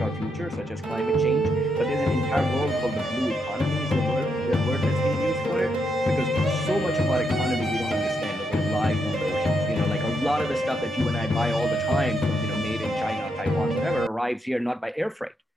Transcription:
Already playing: oud G3, violin G4
0.07 darbuka ka
0.22 darbuka tek, frame drum
0.38 darbuka ka
0.52 darbuka tek, frame drum
0.59 darbuka ka
0.68 darbuka tek
0.75 darbuka ka
0.83 oud A3, violin A4, darbuka tek
0.91 oud G3, darbuka ka
0.98 oud A3, darbuka tek
1.07 darbuka ka
1.14 darbuka dum, frame drum
1.44 violin A#4, frame drum, darbuka dum
1.75 oud C4, violin C5
2.06 frame drum, darbuka dum
2.23 oud C4
2.36 oud D4, violin D5, darbuka dum, frame drum
2.61 oud F#4
2.67 oud D#4, violin D#5, darbuka tek
2.83 darbuka ka
2.92 oud D#4
2.98 oud D4, violin D5, darbuka tek, frame drum
3.30 violin C5
3.60 oud D4, violin D5, darbuka dum, frame drum
3.91 oud C4, violin C5, darbuka dum, frame drum
4.17 violin C5
4.22 oud A#3, violin A#4
4.53 oud D4, violin D5, frame drum, darbuka dum
4.83 oud C4, violin C5, frame drum, darbuka dum
4.93 oud C4
4.98 oud C4
5.05 oud C4
5.12 oud C4, darbuka tek, frame drum
5.20 oud C4
5.28 oud C4, darbuka ka
5.44 oud A#3, violin A#4, darbuka tek, frame drum
5.52 oud C4
5.59 oud A#3
5.74 oud C4, violin C5
6.06 darbuka dum, frame drum
6.21 oud C4
6.36 oud D4, violin D5, frame drum, darbuka dum
6.44 oud D#4
6.51 oud D4
6.67 oud D#4, violin D#5
6.99 darbuka dum, frame drum
7.29 oud F#4, violin F#5, darbuka dum, frame drum
7.60 violin G5, darbuka tek, frame drum
7.76 darbuka ka
7.91 oud D#4, violin D#5, darbuka tek, frame drum
8.23 oud D4, violin D5
8.53 oud D#4, violin D#5, frame drum, darbuka dum
8.83 violin D5, darbuka dum, frame drum
9.13 oud C4, violin C5
9.21 oud A#3
9.28 oud C4
9.45 oud D#4, violin D#5, frame drum, darbuka dum
9.76 oud D4, violin D5, darbuka dum, frame drum
9.85 oud D4
9.91 oud D4, darbuka ka
9.99 oud D4
10.07 oud D4, darbuka tek, frame drum
10.15 oud D4
10.22 oud D4
10.37 oud C4, violin C5, darbuka tek, frame drum
10.44 violin D5
10.51 violin C5, darbuka ka
10.67 oud D4, violin D5, darbuka ka
10.83 darbuka ka
10.98 darbuka dum, frame drum
11.30 violin D5, darbuka dum, frame drum
11.59 oud D#4, violin D#5
11.91 darbuka dum, frame drum
12.16 violin D#5
12.22 oud D4, violin D5, frame drum, darbuka dum
12.53 darbuka tek, frame drum
12.71 darbuka ka
12.83 oud C4, violin C5, darbuka tek, frame drum
13.09 violin D5
13.17 violin C5
13.28 violin A#4
13.35 violin C5
13.45 oud A#3, violin A#4, frame drum, darbuka dum
13.70 violin D5
13.76 oud C4, violin C5, darbuka dum

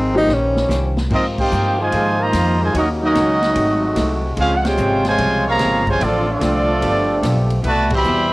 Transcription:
Already playing: upright bass G#1, trombone section D#3 F3 G#3 D#4, hollow-body jazz guitar F3 C4 D#4 G#4, tenor saxophone C4
0.14 grand piano F3 A#3 D#4 G4, tenor saxophone D#4
0.27 upright bass A#1, hollow-body jazz guitar D#3 C#4 G4 C5, trombone section F3 G3 C#4, snare
0.34 tenor saxophone C#4
0.56 snare
0.69 upright bass C2, hollow-body jazz guitar D#3 C#4 G4 C5, snare, hi-hat pedal
0.97 snare
1.09 hollow-body jazz guitar G#2 F3 A#3 C4, upright bass G#2, trombone section C3 F3 A#3 C4 D#4 F4, trumpet section C4 F4 A#4 D#5, kick, crash
1.38 trombone section C4 D#4 G4, trumpet section F4 C5 D#5 G5, kick, crash
1.51 upright bass G2, hollow-body jazz guitar G#2 F3 A#3 C4, hi-hat pedal
1.79 trombone section D#3 F3 G#3, trumpet section F4 C5 D#5 G#5
1.91 hollow-body jazz guitar G#2 F3 A#3 C4, upright bass G#2, kick, ride
2.20 trombone section D#3 F3 A#3, trumpet section F4 C5 D#5 A#5
2.32 upright bass F2, hollow-body jazz guitar G#2 F3 A#3 C4, kick, snare, hi-hat pedal, ride
2.60 trombone section D#3 F3 G#3, trumpet section F4 C5 D#5 G#5
2.73 upright bass D#2, trombone section C#3 F#3 A#3 D#4, hollow-body jazz guitar D#3 A#3 C#4 F#4, trumpet section C#4 F#4 A#4 D#5, kick, ride
3.02 trombone section F#3 A#3 D#4, trumpet section C#4 F#4 A#4
3.06 trumpet section D#5
3.14 upright bass C#2, hollow-body jazz guitar D#3 A#3 C#4 F#4, kick, snare, hi-hat pedal, ride
3.42 snare, ride
3.54 upright bass G#1, hollow-body jazz guitar G#2 F#3 A3 C4, trombone section C3 G#3 A3 F#4, kick, ride
3.95 upright bass C2, hollow-body jazz guitar G#2 F#3 A3 C4, kick, snare, hi-hat pedal, ride
4.36 upright bass C#2, trombone section C3 G#3 C4 F4, hollow-body jazz guitar C#3 F3 G#3 C4, trumpet section C#4 G#4 C5, kick, ride
4.40 trumpet section F5
4.56 trumpet section F#5
4.65 trombone section C3 G#3 G4, trumpet section F4 C5 C#5 G5, snare, ride
4.77 upright bass G#1, hollow-body jazz guitar C#3 F3 G#3 C4, hi-hat pedal
5.05 trombone section C3 F3 G#3, trumpet section F4 C5 C#5 G#5, snare, ride
5.18 upright bass C2, hollow-body jazz guitar C#3 F3 G#3 C4, kick, ride
5.48 trombone section C3 F3 A#3, trumpet section G#4 C#5 F5 A#5
5.59 upright bass G1, hollow-body jazz guitar C#3 F3 G#3 C4, kick, snare, hi-hat pedal, ride
5.87 trombone section C3 F3 G#3, trumpet section F4 C5 C#5 G#5, kick, ride
5.99 upright bass A1, hollow-body jazz guitar D3 A3 C4 F4, trombone section D3 F3 A3 D4, kick, ride
6.03 trumpet section C4 F4 A4 D5
6.29 trombone section F3 A3 D4, trumpet section C4 F4 A4 D5
6.40 upright bass C2, hollow-body jazz guitar D3 A3 C4 F4, kick, snare, hi-hat pedal, ride
6.81 upright bass G1, trombone section B2 F3 G4, hollow-body jazz guitar G3 B3 F4 A4, kick, ride
7.23 upright bass B1, hollow-body jazz guitar G3 B3 F4 A4, kick, snare, hi-hat pedal, ride
7.50 ride
7.62 upright bass C2, hollow-body jazz guitar C3 G3 B3 E4, trombone section E3 G3 A3 E4, trumpet section F#4 B4 D5 A5, kick, ride
7.90 trombone section B2 E3 G3, trumpet section G4 C5, kick, crash
7.95 trumpet section E5 B5
8.04 upright bass E2, hollow-body jazz guitar C3 G3 B3 E4, hi-hat pedal

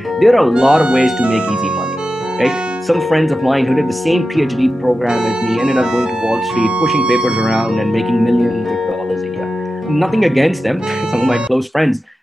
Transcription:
0.04 steel-string acoustic guitar F#2 A#4
0.51 steel-string acoustic guitar C#4
0.56 harmonica F#5
0.75 steel-string acoustic guitar F#3
1.22 steel-string acoustic guitar A#3, harmonica E5
1.48 steel-string acoustic guitar C#3, harmonica C#5
1.97 harmonica A4
2.20 steel-string acoustic guitar F#3
2.44 harmonica F#4
2.67 steel-string acoustic guitar C#4
2.93 steel-string acoustic guitar F#2 A#4
3.39 steel-string acoustic guitar C#4
3.64 steel-string acoustic guitar F#3
4.10 steel-string acoustic guitar A#3
4.35 steel-string acoustic guitar C#3
5.07 steel-string acoustic guitar F#3, harmonica A4
5.55 steel-string acoustic guitar C#4, harmonica C#5
5.80 steel-string acoustic guitar F#2 A#4, harmonica E5
6.06 harmonica A5
6.25 steel-string acoustic guitar C#4
6.51 steel-string acoustic guitar F#3, harmonica C#6
6.98 steel-string acoustic guitar A#3
7.23 steel-string acoustic guitar C#3
7.68 steel-string acoustic guitar A#4
7.94 steel-string acoustic guitar F#3
8.40 steel-string acoustic guitar C#4
8.64 steel-string acoustic guitar F#2 A#4
9.10 steel-string acoustic guitar C#4
9.36 steel-string acoustic guitar F#3
9.82 steel-string acoustic guitar A#3
10.08 steel-string acoustic guitar C#3
10.79 steel-string acoustic guitar G#2, harmonica A4
11.26 steel-string acoustic guitar A#2
11.30 harmonica C#5

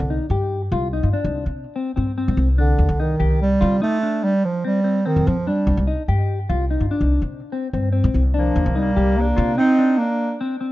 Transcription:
Already playing: bass clarinet D3
0.00 upright bass C2
0.10 clean electric guitar D#4
0.30 upright bass G2, clean electric guitar G4
0.72 upright bass C2, clean electric guitar F4
0.93 clean electric guitar D#4
1.03 upright bass G2
1.13 clean electric guitar D4
1.24 upright bass C2
1.46 upright bass C3
1.76 clean electric guitar C4
1.96 upright bass G2, clean electric guitar C4
2.18 clean electric guitar C4
2.28 upright bass C2
2.37 upright bass C2
2.58 bass clarinet D3, clean electric guitar D4
2.78 upright bass D#2
2.89 upright bass C2
3.00 bass clarinet D#3, clean electric guitar D#4
3.20 upright bass C2, clean electric guitar G4
3.42 bass clarinet G3
3.61 upright bass C3, clean electric guitar F4
3.82 bass clarinet A3, clean electric guitar D#4
4.03 clean electric guitar D4
4.24 bass clarinet G3
4.45 bass clarinet F3
4.64 bass clarinet G3, clean electric guitar C4
4.84 clean electric guitar C4
5.05 bass clarinet D#3, clean electric guitar C4
5.16 upright bass F2
5.27 upright bass F2, bass clarinet F3
5.47 bass clarinet G3, clean electric guitar D4
5.67 upright bass C2
5.77 upright bass C2
5.87 clean electric guitar D#4
6.08 upright bass G2, clean electric guitar G4
6.49 upright bass C2, clean electric guitar F4
6.71 clean electric guitar D#4
6.80 upright bass G2
6.91 clean electric guitar D4
7.01 upright bass C2
7.22 upright bass C3
7.52 clean electric guitar C4
7.73 upright bass G2, clean electric guitar C4
7.92 clean electric guitar C4
8.04 upright bass C2
8.14 upright bass C2
8.34 bass clarinet F3, clean electric guitar D4
8.39 alto saxophone A#3
8.56 upright bass D#2
8.66 upright bass C2
8.75 bass clarinet G3, clean electric guitar D#4
8.80 alto saxophone A#3
8.96 upright bass C2, clean electric guitar G4
9.17 bass clarinet A#3, alto saxophone D4
9.36 upright bass C3, clean electric guitar F4
9.57 bass clarinet C4, clean electric guitar D#4, alto saxophone D#4
9.78 clean electric guitar D4
9.98 bass clarinet A#3, alto saxophone D4
10.41 clean electric guitar C4
10.61 clean electric guitar C4

